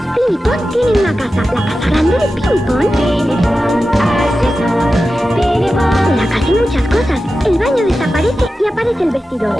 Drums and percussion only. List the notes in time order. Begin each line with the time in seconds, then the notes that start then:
0.45 kick, closed hi-hat
0.58 closed hi-hat
0.71 closed hi-hat
0.82 closed hi-hat
0.95 kick, snare
1.07 closed hi-hat
1.20 closed hi-hat
1.32 closed hi-hat
1.44 kick, closed hi-hat
1.57 closed hi-hat
1.70 closed hi-hat
1.82 closed hi-hat
1.94 kick, snare
2.07 closed hi-hat
2.20 open hi-hat
2.32 closed hi-hat
2.44 kick, closed hi-hat
2.57 closed hi-hat
2.69 closed hi-hat
2.82 closed hi-hat
2.94 kick, snare
3.07 closed hi-hat
3.19 closed hi-hat
3.31 closed hi-hat
3.43 kick, closed hi-hat
3.56 closed hi-hat
3.69 closed hi-hat
3.81 closed hi-hat
3.93 kick, snare
4.06 closed hi-hat
4.18 open hi-hat
4.31 closed hi-hat
4.43 kick, closed hi-hat
4.55 closed hi-hat
4.68 closed hi-hat
4.80 closed hi-hat
4.93 kick, snare
5.05 closed hi-hat
5.18 closed hi-hat
5.30 closed hi-hat
5.42 kick, closed hi-hat
5.55 closed hi-hat
5.67 closed hi-hat
5.80 closed hi-hat
5.92 kick, snare
6.04 closed hi-hat
6.17 open hi-hat
6.29 closed hi-hat
6.42 kick, closed hi-hat
6.54 closed hi-hat
6.67 closed hi-hat
6.78 kick, closed hi-hat
6.91 kick, snare
7.03 closed hi-hat
7.16 closed hi-hat
7.29 closed hi-hat
7.41 kick, closed hi-hat
7.53 closed hi-hat
7.66 closed hi-hat
7.77 closed hi-hat
7.90 kick, snare
8.03 closed hi-hat
8.15 open hi-hat
8.27 closed hi-hat
8.39 kick, closed hi-hat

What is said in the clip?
Pinipón tienen una casa. ¿La casa grande de Pinipón? Pinipón, así son. Pinipón. En la casa hay muchas cosas. El baño desaparece y aparece el vestidor.